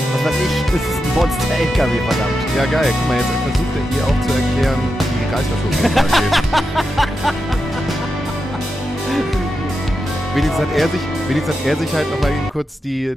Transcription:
Already playing: C3 D3 A3 C4 A4 B4 D5 F#5 A5
0.31 D2 C4, closed hi-hat
0.68 B1 B2 A4 D#5 F#5 B5, kick, closed hi-hat
1.04 B1 F#3 F#4, closed hi-hat
1.22 kick
1.39 B1 A3 B4, closed hi-hat
1.75 B1 F#3, kick, closed hi-hat
2.10 B1 D#4 A4, snare, closed hi-hat
2.47 B1 A3 D#4, closed hi-hat
2.83 B1 B2 F#4, closed hi-hat
3.19 B1 A3, closed hi-hat
3.53 G1 G2 B3 F#4 D5, kick, closed hi-hat
3.91 G1 F#3, closed hi-hat
4.09 kick
4.27 G1 B3, closed hi-hat
4.63 F#3, kick, closed hi-hat
5.00 G1 D4, snare, closed hi-hat
5.36 G1 B3, closed hi-hat
5.71 E2 D3, closed hi-hat
6.08 G1 B3 F#4, closed hi-hat
6.44 G1 G2 E4 D5 F#5 G5 B5, kick, crash
6.80 D3 D4, closed hi-hat
6.98 kick
7.17 F#3 E4, closed hi-hat
7.52 D4, kick, closed hi-hat
7.71 snare
7.89 B3 D4, snare, closed hi-hat
8.25 closed hi-hat
8.43 C4
8.60 B3 D4, closed hi-hat
8.96 B3 G4, closed hi-hat
9.33 F#1 F#3 F#4 A4 C6, kick, closed hi-hat
9.69 F#3 E4, closed hi-hat
9.88 kick
10.06 C4 F#4, closed hi-hat
10.42 A4, kick, closed hi-hat
10.78 D4 E4, snare, closed hi-hat
11.14 C4, closed hi-hat
11.34 D4
11.51 C4 A4, closed hi-hat
11.87 D4 G4, closed hi-hat
12.23 G1 G3 F#4 D5 B5, kick, closed hi-hat

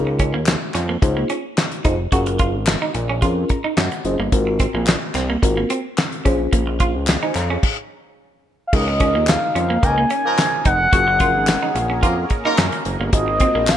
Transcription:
Already playing: C#2 D#4 F4 G#4 A#4
0.07 muted clean electric guitar stroke
0.19 C#4, kick, closed hi-hat
0.34 D#2 A#3
0.46 muted clean electric guitar stroke, snare, clap, closed hi-hat
0.48 clap
0.74 F2 C#4, clap, closed hi-hat
0.89 A#3
1.02 C#2 D#4 F4 G#4 C5, muted clean electric guitar stroke, kick, closed hi-hat
1.17 A#3
1.30 C#4, closed hi-hat
1.57 snare, clap, closed hi-hat
1.72 closed hi-hat
1.84 F1 D#4 F4 G#4 C5, kick, closed hi-hat
2.12 F#1 C#4 F4 F#4 G#4 A#4, kick, closed hi-hat
2.26 muted clean electric guitar stroke, closed hi-hat
2.39 F4, kick, closed hi-hat
2.54 G#1
2.66 snare, clap, closed hi-hat
2.68 clap
2.82 D#4
2.94 A#1, muted clean electric guitar stroke, closed hi-hat
3.09 C#4
3.22 F2 C#4 F4 G#4 A#4, kick, closed hi-hat
3.49 A#5, muted clean electric guitar stroke, kick, closed hi-hat
3.64 D#4
3.77 F#2 C#4 F#5, snare, clap, closed hi-hat
3.92 muted clean electric guitar stroke, closed hi-hat
4.05 F#1 C#4 F4 G#4 C5 D#5, closed hi-hat
4.19 G1 A#3
4.32 G#1 C4 F4 F#4 A#4, kick, closed hi-hat
4.47 muted clean electric guitar stroke
4.59 C4, kick, closed hi-hat
4.74 A#1 A#3
4.86 muted clean electric guitar stroke, snare, clap, closed hi-hat
4.89 clap
5.15 C2 C4, clap, closed hi-hat
5.30 A#3
5.42 G#1 C4 F4 F#4 A#4, muted clean electric guitar stroke, kick, closed hi-hat
5.57 A#3
5.70 C4, closed hi-hat
5.97 snare, clap, closed hi-hat
6.12 closed hi-hat
6.25 A#1 C#4 F4 G#4 C5, kick, closed hi-hat
6.53 A#1 A#3, kick, closed hi-hat
6.67 muted clean electric guitar stroke
6.80 F4, kick, closed hi-hat
6.95 C#2
7.07 G#4 F5, snare, clap, closed hi-hat
7.09 clap
7.23 D#4 C5 G#5
7.35 F2 C#5 A#5, muted clean electric guitar stroke, clap, closed hi-hat
7.50 C#4 G#4 F5
7.63 kick, crash
8.67 F5
8.73 C#2 C#3 A#3 D#4 F4 G#4 A#4 D#5, kick, crash
8.88 muted clean electric guitar stroke
9.00 C#4 D#4 F4 G#4 A#4, kick, closed hi-hat
9.15 D#2 A#3
9.27 F5, muted clean electric guitar stroke, snare, clap, closed hi-hat
9.29 clap
9.55 F2 C#4, closed hi-hat
9.70 A#3
9.83 C#2 F3 A#3 D#4 A#4 G#5, muted clean electric guitar stroke, kick, closed hi-hat
9.98 A#3
10.10 C#4 G#5, closed hi-hat
10.25 F3 A#3 D#4 A#4
10.38 snare, clap, closed hi-hat
10.65 F1 D#4 F#5, kick, closed hi-hat
10.92 F#1 A#3 C#4 F4 F#4 G#4 A#4, kick, closed hi-hat
11.08 muted clean electric guitar stroke
11.20 F3 C#4 F4 G#4 A#4, kick, closed hi-hat
11.35 G#1
11.47 snare, clap, closed hi-hat
11.49 clap
11.63 D#4
11.75 A#1, muted clean electric guitar stroke, closed hi-hat
11.90 C#4
12.02 F2 F#3 A#3 F4 A#4, kick, closed hi-hat
12.30 muted clean electric guitar stroke, kick, closed hi-hat
12.44 F#3 A#3 D#4 F4 A#4
12.57 F#2 C#4, snare, clap, closed hi-hat
12.72 muted clean electric guitar stroke, closed hi-hat
12.85 F#1, closed hi-hat
13.00 G1 A#3
13.13 G#1 G#3 C4 F4 F#4 A#4 D#5, kick, closed hi-hat
13.28 muted clean electric guitar stroke
13.40 C4 F4 F#4 A#4, kick, closed hi-hat
13.55 A#1 A#3
13.67 muted clean electric guitar stroke, snare, clap, closed hi-hat
13.69 F5, clap

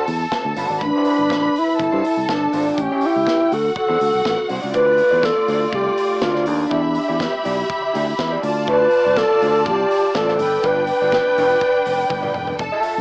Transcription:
Already playing: A4 A5
0.07 E2, muted clean electric guitar stroke, open hi-hat
0.20 muted clean electric guitar stroke
0.32 muted clean electric guitar stroke, kick, snare, closed hi-hat
0.45 D2, muted clean electric guitar stroke
0.56 G1 D4 F#4 C5, open hi-hat
0.70 G#1 D4 F#4 D5
0.80 A1 D4 B4 B5, muted clean electric guitar stroke, kick, closed hi-hat
0.96 E4 G4 C5
1.05 E4 G4 C5, open hi-hat
1.19 G1, muted clean electric guitar stroke
1.30 A1, muted clean electric guitar stroke, kick, snare, closed hi-hat
1.44 muted clean electric guitar stroke
1.56 E4, open hi-hat
1.68 muted clean electric guitar stroke
1.79 G1 A4 A5, muted clean electric guitar stroke, kick, closed hi-hat
1.92 G2 D4 F4 C5
2.05 muted clean electric guitar stroke, open hi-hat
2.17 C2, muted clean electric guitar stroke
2.28 G1 D4, muted clean electric guitar stroke, kick, snare
2.41 muted clean electric guitar stroke
2.53 G#1 D4 F4 C5, open hi-hat
2.66 D4 F4 D5
2.78 A1 C#4 G4 G5, muted clean electric guitar stroke, kick, closed hi-hat
2.91 E4 G4 C#5
3.01 E4 G4 C#5, open hi-hat
3.06 E4
3.16 C#2, muted clean electric guitar stroke
3.27 muted clean electric guitar stroke, kick, snare, closed hi-hat
3.42 muted clean electric guitar stroke
3.52 D2 F#4 A4 F#5, open hi-hat
3.65 muted clean electric guitar stroke
3.76 A4, muted clean electric guitar stroke, kick
3.89 E2 D4 F#4 C5
4.01 D2, muted clean electric guitar stroke, open hi-hat
4.13 C2, muted clean electric guitar stroke
4.25 A1, muted clean electric guitar stroke, kick, snare, closed hi-hat
4.38 muted clean electric guitar stroke
4.49 C2 D4 F#4 C5, open hi-hat
4.61 C#2 D4 F#4 D5
4.74 D2 A3 F4 B4 C5 D5, kick, closed hi-hat
4.87 muted clean electric guitar stroke
4.98 muted clean electric guitar stroke, open hi-hat
5.11 E2 F4 C5 D5
5.23 A4, kick, snare, closed hi-hat
5.35 muted clean electric guitar stroke
5.48 D2 F4 C5 D5, open hi-hat
5.61 muted clean electric guitar stroke
5.72 C2 G4, muted clean electric guitar stroke, kick, closed hi-hat
5.86 muted clean electric guitar stroke
5.97 open hi-hat
6.11 muted clean electric guitar stroke
6.22 D2 F4, muted clean electric guitar stroke, kick, snare
6.34 F4 C5 D5, snare
6.46 D#2 D4, muted clean electric guitar stroke, open hi-hat
6.59 muted clean electric guitar stroke
6.69 E2 E4 G4 D5 E5 B5, kick, closed hi-hat
6.83 muted clean electric guitar stroke
6.94 muted clean electric guitar stroke, open hi-hat
7.08 E2 E4 G4 D5
7.20 kick, snare, closed hi-hat
7.33 muted clean electric guitar stroke
7.44 B1 E4 G4 D5, open hi-hat
7.58 muted clean electric guitar stroke
7.70 kick, closed hi-hat
7.82 muted clean electric guitar stroke
7.93 D2 E4 G4 D5, open hi-hat
8.07 muted clean electric guitar stroke
8.19 E2, muted clean electric guitar stroke, kick, snare
8.32 E4 G4 D5
8.43 D2 F4 D5 A5, open hi-hat
8.57 muted clean electric guitar stroke
8.67 F4 B4 C5 D5, kick, closed hi-hat
8.81 muted clean electric guitar stroke
8.91 muted clean electric guitar stroke, open hi-hat
9.04 C2 F4 C5 D5
9.17 A4, kick, snare, closed hi-hat
9.30 muted clean electric guitar stroke
9.42 D2 F4 C5 D5, open hi-hat
9.54 muted clean electric guitar stroke
9.66 C2 G4, muted clean electric guitar stroke, kick, closed hi-hat
9.78 muted clean electric guitar stroke
9.91 open hi-hat
10.03 muted clean electric guitar stroke
10.15 A1 A4, muted clean electric guitar stroke, kick, snare, closed hi-hat
10.28 F4 C5 D5, snare
10.39 G1 D4 B4 G5, muted clean electric guitar stroke, open hi-hat
10.52 muted clean electric guitar stroke
10.63 G1 F4 B4 D5, kick, closed hi-hat
10.76 muted clean electric guitar stroke
10.87 B4, muted clean electric guitar stroke, open hi-hat
11.02 G1 F4 B4 D5
11.12 kick, snare, closed hi-hat
11.26 muted clean electric guitar stroke
11.37 E1 F4 B4 D5, open hi-hat
11.50 muted clean electric guitar stroke
11.61 muted clean electric guitar stroke, kick, closed hi-hat
11.74 muted clean electric guitar stroke
11.86 F1, open hi-hat
11.98 muted clean electric guitar stroke
12.10 G1, muted clean electric guitar stroke, kick, high tom
12.22 F4 B4 D5, mid tom
12.34 E1, muted clean electric guitar stroke, mid tom
12.47 muted clean electric guitar stroke, floor tom
12.59 F1 A4 A5, muted clean electric guitar stroke, kick, closed hi-hat
12.72 F4 A4 E5
12.83 F4 A4 E5, open hi-hat
12.96 muted clean electric guitar stroke

